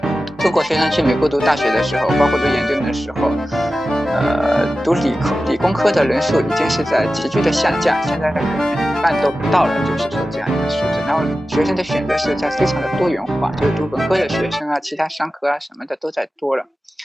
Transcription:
<<
  \new Staff \with { instrumentName = "Violin" } { \time 3/4 \key d \phrygian \tempo 4 = 173 r4 d''8 c''8 bes'8 ees'8 | r4 a'8 g'8 ees'8 g'8 | fis'2 r4 | \key d \minor a'16. d''32 c''8 f''8 e''8 d''8 e''8 |
f''8 d''4 c''8 bes'8. r16 | a'8 c''8 f''8 ees''8 d''8 ees''8 | e''8 a''4 g''8 cis''8. r16 | d''8 e''8 a''8 g''8 f''8 r16. c''32 |
bes'8 f''8 bes''8 a''8 g''8 r8 | a'8 cis''4 f''8 e''8 cis''8 | d''2~ d''8 r8 | \key c \dorian r2. |
r2. | r2. | }
  \new Staff \with { instrumentName = "Bandoneon" } { \time 3/4 \key d \phrygian << { r4 d'''8 c'''8 bes''8 ees''8 | r4 a''8 g''8 ees''8 g''8 | fis''2 r4 | \key d \minor a16. d'32 c'8 f'8 e'8 d'8 e'8 |
f'8 d'4 c'8 bes8. r16 | a8 c'8 f'8 ees'8 d'8 ees'8 | e'8 a'4 g'8 cis'8. r16 | d'8 e'8 a'8 g'8 f'8 r16. c'32 |
bes8 f'8 bes'8 a'8 g'8 r8 | a8 cis'4 f'8 e'8 cis'8 | d'2~ d'8 r8 | \key c \dorian r4 a''8 g''8 fis''8 c''8~ |
c''4. r4. | r4 g''8 fis''8 e''8 d''8 | } \\ { r4 bes''8 a''8 g''8 c''8 | r4 ees''8 ees''8 c''8 ees''8 | d''2 r4 | f8 a8 d'8 c'8 a8 c'8 |
d'8 bes4 aes8 f8. r16 | f8 a8 bes8 c'8 bes8 c'8 | cis'8 f'4 e'8 a8. r16 | a8 c'8 f'8 e'8 d'8 r8 |
g8 d'8 g'8 f'8 d'8 r8 | e8 a4 d'8 cis'8 a8 | a2~ a8 r8 | r4 d''8 ees''8 d''8 g'8~ |
g'4. r4. | r4 e''8 d''8 cis''8 a'8 | } >> }
  \new Staff \with { instrumentName = "String section" } { \time 3/4 \key d \phrygian <g, bes ees' g'>8 r8 <g, bes ees' g'>8 r8 <g, bes ees' g'>8 r8 | <c' ees' g'>8 r8 <c' ees' g'>8 r8 <c' ees' g'>8 r8 | <a d' fis'>8 r8 <a d' fis'>8 r8 <a d' fis'>8 r8 | \key d \minor <c' d' f'>8 r8 <c' d' f'>8 r8 <c' d' f'>8 r8 |
<d bes d' aes'>8 r8 <d bes d' aes'>8 r8 <d bes d' aes'>8 r8 | <g ees' f'>8 r8 <g ees' f'>8 r8 <g ees' f'>8 r8 | <a cis' e'>8 r8 <a cis' e'>8 r8 <a cis' e'>8 r8 | <a d' f'>8 r8 <a d' f'>8 r8 <a d' f'>8 r8 |
<g bes f'>8 r8 <g bes f'>8 r8 <g bes f'>8 r8 | <a cis' e'>8 r8 <a cis' e'>8 r8 <a cis' e'>8 r8 | <c' d' f'>8 r8 <c' d' f'>8 r8 <c' d' f'>8 r8 | \key c \dorian <bes d' g'>8 r8 <bes d' g'>8 r8 <bes d' g'>8 r8 |
<c' ees' g'>8 r8 <c' ees' g'>8 r8 <c' ees' g'>8 r8 | <a cis' g'>8 r8 <a cis' g'>8 r8 <a cis' g'>8 r8 | }
  \new Staff \with { instrumentName = "Grand piano" } { \clef bass \time 3/4 \key d \phrygian <g,, g, ees g bes g'>8 r8 <g,, g,>8 r8 <g,, g,>8 r32 a,,32 bes,,32 b,,32 | <c, c ees g c' g'>8 r8 <g,, g,>8 r8 <c, c>8 r8 | <d, d fis a fis'>8 r8 <a,, a,>8 r8 <d, d>8 r8 | \key d \minor <d, d a c' f'>8 r8 <a,, a, d a c' f'>8 r8 <d, d a c' f'>8 r32 b,,32 c,32 cis,32 |
<d, d aes bes f'>8 r8 <d, d aes bes f'>8 r8 <d, d aes bes f'>8 r32 c,32 cis,32 d,32 | <ees, ees g bes f'>8 r8 <bes,, bes, ees g bes f'>8 r8 <ees, ees g bes f'>8 r8 | <a,, a, cis e a e'>8 r8 <e,, e, cis e a e'>8 r8 <a,, a, cis e a e'>8 r8 | <d, d f a f'>8 r8 <a,, a, d f a f'>8 r8 <d, d f a f'>8 r32 e,32 f,32 fis,32 |
<g,, g, d g bes f'>8 r8 <d, d g bes f'>8 r8 <g,, g, d g bes f'>8 r32 fis,,32 g,,32 gis,,32 | <a,, a, cis e a e'>8 r8 <e,, e, cis e a e'>8 r8 <a,, a, cis e a e'>8 r8 | <d, c d f a d'>8 r8 <a,, a, c f a d'>8 r8 <d, c d f a d'>8 r8 | \key c \dorian <g,, g, d g bes g'>8 r8 <d, d g bes g'>8 r8 <g,, g, d g bes g'>8 r8 |
<c, c ees g c' g'>8 r8 <g,, g, ees g c' g'>8 r8 <c, c ees g c' g'>8 r32 fis,,32 g,,32 aes,,32 | <a,, a, e a cis' g'>8 r8 <e,, e, e a cis' g'>8 r8 <a,, a, e a cis' g'>8 r8 | }
>>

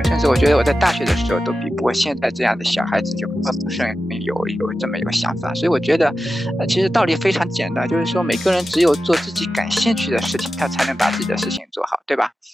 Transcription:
<<
  \new Staff \with { instrumentName = "Flute" } { \time 4/4 \key f \minor \tempo 4 = 145 f''1 | r1 | r1 | r1 |
r1 | r1 | r1 | }
  \new Staff \with { instrumentName = "Nylon-string guitar" } { \time 4/4 \key f \minor <bes bes'>8. <c' c''>16 <bes bes'>2 <bes bes'>8 r8 | <g g'>8. <aes aes'>16 <bes bes'>2 <c' c''>8 <c' c''>8 | <aes aes'>8. <bes bes'>16 <aes aes'>2 <bes bes'>8 <c' c''>8 | <aes aes'>8. <bes bes'>16 <c' c''>2 <des' des''>8 <des' des''>8 |
<bes bes'>8. <c' c''>16 <bes bes'>2 <bes bes'>8 r8 | r1 | r1 | }
  \new Staff \with { instrumentName = "Analog synth pad" } { \time 4/4 \key f \minor <bes bes' f''>1 | <f, f ees' f'>1~ | <f, f ees' f'>1 | <bes, des f bes'>1~ |
<bes, des f bes'>1 | r1 | r1 | }
  \new Staff \with { instrumentName = "Clean electric guitar" } { \clef bass \time 4/4 \key f \minor <bes, bes des'>4 bes,8 f4 bes8 bes,8 des'8 | f,4 f,8 f4 aes8 f,8 c'8 | f,4 f,8 f4 aes8 f,8 c'8 | bes,4 bes,8 f4 bes8 bes,8 des'8 |
bes,4 bes,8 f4 bes8 bes,8 des'8 | f,4 f,8 f4 aes8 f,8 c'8 | f,4 f,8 f4 aes8 f,8 c'8 | }
  \new Staff \with { instrumentName = "808-style bass" } { \clef bass \time 4/4 \key f \minor bes,,8 f,16 bes,,16 des,4 r8 bes,,8 r4 | r1 | r1 | r1 |
r1 | r1 | r1 | }
  \new DrumStaff \with { instrumentName = "Drums" } \drummode { \time 4/4 <hh bd>8 hh16 <hh bd>16 hh8 hh8 <hc hh>8 <hc hh bd>8 r4 | r4 r4 r4 r4 | r4 r4 r4 r4 | r4 r4 r4 r4 |
r4 r4 r4 r4 | \tuplet 3/2 { <cymc hh>16 r16 r16 hh16 hh16 hh16 <hh ss>16 hh16 hh16 hh16 r16 r16 } <hc hh>8 hh8 hh8 <hh ss>8 | \tuplet 3/2 { hh16 r16 r16 hh16 hh16 hh16 <hh ss>16 hh16 hh16 hho16 r16 r16 } <hc hh>8 <hc hh>16 hc16 hh8 <hh ss>8 | }
>>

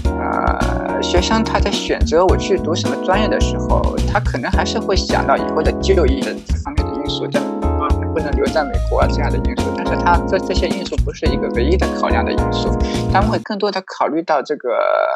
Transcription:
<<
  \new Staff \with { instrumentName = "Tine electric piano" } { \time 4/4 \key f \phrygian \tempo 4 = 107 << { r1 | r1 | r1 | r2 r8 gis''8 f''16 f''16 ees''8 |
r1 | r1 | } \\ { <ges des' ees' f' bes'>4 <ges des' ees' f' des''>8 <ges des' ees' f' bes'>4. r4 | <a b dis' fis' b'>4 <a b dis' fis' b'>8 <a b dis' fis' b'>4. r4 | <gis cis' e' fis' b'>4 <gis cis' e' fis' b'>8 <gis cis' e' fis' b'>4. r4 | <cis' ees' f' gis' a'>4 <gis cis' ees' f' a'>8 <cis' ees' f' gis' a'>4. r4 |
<aes c' des' f' bes'>4 <aes c' des' f' bes'>8 <aes c' des' f' bes'>4. r4 | <aes ces' ees' f' ces''>4 <aes ces' ees' f' des''>8 <aes ces' ees' f' ces''>8 <aes ces' d' f' bes'>4. r8 | } >> }
  \new Staff \with { instrumentName = "Upright bass" } { \clef bass \time 4/4 \key f \phrygian ees,8. r16 bes,,16 r16 ees,8. des,8 r8. ees,16 r16 | b,,16 r16 aes,8 r8 a,,16 r16 b,,8 b,,16 r16 b,,16 b,8 r16 | e,8. r16 b,,16 r16 e,8. cis,8 r8. e,16 r16 | f,16 r16 cis8 r8 ees,16 r16 f,8 f,16 r16 gis,,8 a,,8 |
bes,,8. r16 f,16 r16 bes,,8. aes,,8 r8. bes,,16 r16 | f,,16 r16 des,8 r8 ees,16 r16 bes,,8 bes,,16 r16 bes,,16 bes,8 r16 | }
  \new DrumStaff \with { instrumentName = "Drums" } \drummode { \time 4/4 <hh bd>8 hh16 bd16 <hh sn>8 hh8 <hh bd>8 hh16 bd16 <hh sn>8 <hh bd>8 | <hh bd>8 hh8 <hh sn>8 hh8 <hh bd>8 <hh sn>16 <bd sn>16 <hh sn>16 sn16 <hho bd>8 | <hh bd>8 hh16 bd16 <hh sn>8 hh8 <hh bd>8 hh16 bd16 <hh sn>16 sn16 <hh bd>8 | <hh bd>8 hh8 <hh sn>8 hh8 <hh bd>8 <hh sn>16 bd16 <hh sn>8 <hho bd>8 |
<hh bd>8 hh16 bd16 <hh sn>8 hh8 <hh bd>8 hh16 <bd sn>16 <hh sn>8 <hh bd>8 | <hh bd>8 hh8 <hh sn>8 hh8 <hh bd>8 hh16 bd16 <hh sn>16 sn16 <hho bd sn>8 | }
>>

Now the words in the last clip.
呃，学生他在选择我去读什么专业的时候，他可能还是会想到以后的就业这方面的因素，在美国能不能留在美国啊这样的因素。但是他这这些因素不是一个唯一的考量的因素，他们会更多的考虑到这个